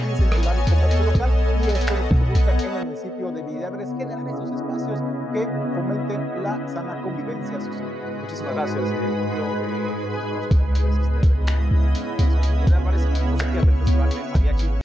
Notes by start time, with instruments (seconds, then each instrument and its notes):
Already playing: 808-style bass B2, ambient pad B3 A4 C#5 D#5 G#5
0.19 808-style bass A1
0.32 cross-stick
0.43 closed hi-hat
0.67 808-style bass D#2, closed hi-hat
0.91 ambient pad F#5, closed hi-hat
1.15 808-style bass B1, kick, closed hi-hat
1.63 closed hi-hat
1.69 closed hi-hat
1.75 closed hi-hat
1.81 closed hi-hat
1.87 finger snap, closed hi-hat
2.11 808-style bass B2, kick
2.35 808-style bass B1, closed hi-hat
2.59 closed hi-hat
2.83 ambient pad C#3 B3 E4 D#5
6.67 ambient pad G#2 G#3 F#4 B4
8.59 ambient pad G#4
10.51 808-style bass C#2, ambient pad C#3 B3 E4 D#5, kick, closed hi-hat
10.75 closed hi-hat
11.23 808-style bass C#2, kick, closed hi-hat
11.47 finger snap, closed hi-hat
11.71 808-style bass C#2
11.95 closed hi-hat
12.19 808-style bass C#2, closed hi-hat
12.43 ambient pad C#5, closed hi-hat
12.67 808-style bass C#2, kick, closed hi-hat
13.15 closed hi-hat
13.39 finger snap, closed hi-hat
13.63 808-style bass C#2, kick
13.87 808-style bass C#2, closed hi-hat
14.11 closed hi-hat
14.35 808-style bass G#1, ambient pad G#3 D#4 F#4 B4, kick, closed hi-hat
14.59 closed hi-hat